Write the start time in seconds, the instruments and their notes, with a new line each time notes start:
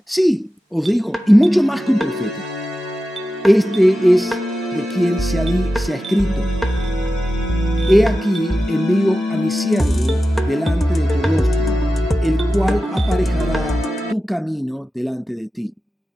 0.57 ambient pad D3
0.74 ambient pad D4
0.81 ambient pad F#4
0.86 ambient pad C#5, claves
1.14 cross-stick
1.37 ambient pad E5
1.43 claves
2.01 cross-stick, claves
2.87 ambient pad A#3
2.94 ambient pad F4 A4
3.16 claves
3.45 cross-stick
3.54 ambient pad C5 D5
3.74 claves
4.31 cross-stick
5.18 analog synth bass F#1, ambient pad F#3
5.28 ambient pad E4
5.36 ambient pad C#5
5.47 claves
5.65 ambient pad B4 F#5
5.76 cross-stick
6.05 claves
6.07 claves
6.09 claves
6.19 analog synth bass F#1
6.62 analog synth bass B1, cross-stick, claves
6.66 claves
6.69 claves
6.73 claves
6.77 analog synth bass E1, claves
6.80 claves
6.84 claves
6.87 claves
7.49 analog synth bass A1, ambient pad A3
7.78 claves
7.80 claves
7.83 claves
7.85 claves
7.87 claves
7.90 claves
7.96 ambient pad G5
8.03 ambient pad D5, cross-stick
8.35 claves
8.50 analog synth bass A1
9.51 closed hi-hat
9.58 closed hi-hat
9.73 closed hi-hat
9.76 closed hi-hat
9.80 analog synth bass D2, ambient pad D3, synth arpeggio sound D4, synth texture E4 E5, kick, closed hi-hat, crash
9.83 closed hi-hat
9.87 closed hi-hat
9.91 closed hi-hat
9.94 ambient pad D4, closed hi-hat
9.98 closed hi-hat
10.02 closed hi-hat
10.04 closed hi-hat
10.08 synth arpeggio sound A4, ambient pad E5, claves
10.23 ambient pad F#4, closed hi-hat
10.37 synth arpeggio sound F#4, ambient pad C#5, cross-stick, closed hi-hat
10.66 synth arpeggio sound D4, kick, claves
10.81 analog synth bass D2, synth arpeggio sound D4, closed hi-hat
10.95 closed hi-hat
11.10 synth arpeggio sound A4, closed hi-hat
11.24 analog synth bass F#2, cross-stick, claves
11.38 analog synth bass A1, synth arpeggio sound F#4, kick, closed hi-hat
11.53 closed hi-hat
11.67 synth arpeggio sound D4, closed hi-hat
11.82 synth arpeggio sound D4
11.96 closed hi-hat
12.11 analog synth bass A#1, ambient pad A#3, synth arpeggio sound A4, kick, closed hi-hat
12.24 ambient pad F3 A4, closed hi-hat
12.39 synth arpeggio sound F4, claves
12.45 ambient pad D5
12.54 closed hi-hat
12.68 synth arpeggio sound D4, cross-stick, closed hi-hat
12.73 ambient pad C5
12.83 synth arpeggio sound D4
12.97 kick, claves
12.99 claves
13.04 claves
13.11 analog synth bass A#1, synth arpeggio sound A4, closed hi-hat
13.26 closed hi-hat
13.40 analog synth bass F1, synth arpeggio sound F4, closed hi-hat
13.55 cross-stick
13.69 analog synth bass A#1, synth arpeggio sound D4, closed hi-hat
13.84 synth arpeggio sound D4, closed hi-hat
13.98 closed hi-hat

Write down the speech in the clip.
Sí, os digo, y mucho más que un profeta. Este es de quien se ha, se ha escrito. He aquí envío a mi siervo delante de tu rostro, el cual aparejará tu camino delante de ti.